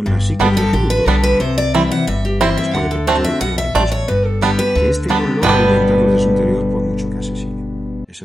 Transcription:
<<
  \new Staff \with { instrumentName = "Steel-string acoustic guitar" } { \time 4/4 \key g \major \tempo 4 = 179 r4. a'8 g'8 b'8 a'8 b'8 | c''8 d''8 e''8 fis''8 e''8 g'8 c''8 e''8 | fis''8 a'8 c''8 e''8 fis''8 e''8 d''8 cis''8 | b'8 a'8 g'8 b'4 r4. |
b'1~ | b'1 | }
  \new Staff \with { instrumentName = "Five-string banjo" } { \time 4/4 \key g \major r4 <g b d'>8 r4. <g b d'>8 r8 | r4 <g c' e'>8 r4. <g c' e'>8 r8 | r4 <a c' d'>8 r4. <a c' d'>8 r8 | r4 <g b d'>8 r4. <g b d'>8 r8 |
<g b d' g'>1~ | <g b d' g'>1 | }
  \new Staff \with { instrumentName = "Steel-string acoustic guitar" } { \clef bass \time 4/4 \key g \major << { r4 <d g b g'>4 r4 <d g b g'>4 | r4 <e g c' e'>8 <c' e'>8 r4 <e g c' e'>4 | r4 <d a c' fis'>4 r2 | r4 <d g b g'>8 <b g'>8 r4 <d g b g'>4 |
<g, b, d g b g'>1~ | <g, b, d g b g'>1 | } \\ { g,2 d2 | c2 g,2 | d2 b,4 a,4 | g,2 d2 |
r1 | r1 | } >> }
  \new Staff \with { instrumentName = "Upright bass" } { \clef bass \time 4/4 \key g \major g,,4 g,,4 a,,4 b,,4 | c,2 g,,2 | d,2 b,,4 a,,4 | g,,2 d,2 |
g,,1~ | g,,1 | }
>>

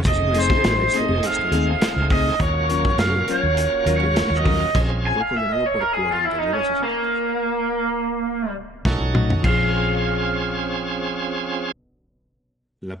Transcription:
<<
  \new Staff \with { instrumentName = "Overdriven electric guitar" } { \time 4/4 \key bes \minor \tempo 4 = 102 ees''8 c''8 c''8 ees''8 f''4. ees''8 | des''4 f''8 des''8~ \tuplet 3/2 { des''4 des''8~ des''8 ees''4 } | r8 aes''16 f''16 e''16 ees''16 des''16 bes'16 aes'16 f'16 e'16 ees'16 des'8 bes8~ | bes2~ bes8 r4. |
f''1 | }
  \new Staff \with { instrumentName = "Tonewheel organ" } { \time 4/4 \key bes \minor <a c' ees' gis'>1 | <bes des' f' ges'>1 | <c' des' f' aes'>4 r2. | r2. <des' dis' fis' a'>4 |
<c' des' f' aes'>1 | }
  \new Staff \with { instrumentName = "Clean electric guitar" } { \time 4/4 \key bes \minor r8 <a c' ees' gis'>8 r8 <a c' ees' gis'>8 r8 <a c' ees' gis'>8 r8 <a c' ees' gis'>8 | r8 <ges des' f' bes'>8 r8 <ges des' f' bes'>8 r8 <ges des' f' bes'>8 r8 <ges des' f' bes'>8 | r1 | r2. r8 <fis a dis' fis'>8 |
<f aes'>1 | }
  \new Staff \with { instrumentName = "Fingered electric bass" } { \clef bass \time 4/4 \key bes \minor f,,4 a,,8 r16 f,,16 r8 ees,8 r16 des,8. | ees,4 ges,8 r16 ees,8 r16 ees,8. ees,8. | bes,,8. r2. r16 | r2. b,,16 b,,8. |
bes,,1 | }
  \new DrumStaff \with { instrumentName = "Drums" } \drummode { \time 4/4 <hh bd>8 hh16 <bd sn>16 <hh sn>8 hh8 hh8 hh8 <hh sn>8 <hho bd>8 | <hh bd>8 hh16 bd16 <hh sn>8 hh8 hh8 hh8 <hh sn>8 <hho bd>8 | <cymc hh bd>4 r4 r4 r4 | r4 r4 r4 <bd sn>8 toml16 tomfh16 |
<cymc bd>4 r4 r4 r4 | }
>>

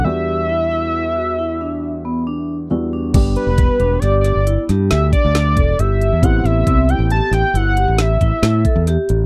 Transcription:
<<
  \new Staff \with { instrumentName = "Analog synth lead" } { \time 7/4 \key g \major \tempo 4 = 136 e''1. r4 | r8 b'4. d''8 d''4 r8 e''8 d''4. e''4 | fis''8 e''4 g''8 a''8 g''8 fis''4 e''2~ e''8 r8 | }
  \new Staff \with { instrumentName = "Vibraphone" } { \time 7/4 \key g \major g'4 e'8 e'4 fis'8 e'8 d'4 b8 d'4 e'8 d'8 | d'4 b8 d'8 g'4 e'8 g'4 d'8 d'8 a'8 g'4 | e'4 c'8 e'8 g'4 e'8 g'4 e'8 e'8 a'8 g'4 | }
  \new Staff \with { instrumentName = "Grand piano" } { \time 7/4 \key g \major <e, g b d' fis'>1. <e, g b d' fis'>4 | <g b d' g'>1.~ <g b d' g'>4 | <b c' e' g'>1.~ <b c' e' g'>4 | }
  \new Staff \with { instrumentName = "Fingered electric bass" } { \clef bass \time 7/4 \key g \major r1. r4 | g,,8 r16 e,,8 r16 e,,8 g,,8. g,,8 r16 g,8 d,8 r16 d,8. e,,8 g,,8. e,16 | a,,8 a,,8 c,8. a,,8 r16 a,,16 r16 g,,8. a,,8. a,,16 r16 a,8 r16 e,8 r16 a,,8 | }
  \new DrumStaff \with { instrumentName = "Drums" } \drummode { \time 7/4 r4 r4 r4 r4 r4 r4 r4 | <cymc hh bd>8 hh8 <hh bd>8 hh8 <hh sn>8 <hh sn>8 hh8 <hh sn>8 <hh sn>8 <hh bd>8 <hh sn>8 <hh bd>8 hh8 hh8 | <hh bd>8 <hh sn>8 <hh bd>8 hh8 hh8 <hh sn>8 hh8 hh8 <hh sn>8 <hh bd>8 <hh sn>8 <hh bd>8 <hh sn>8 hh8 | }
>>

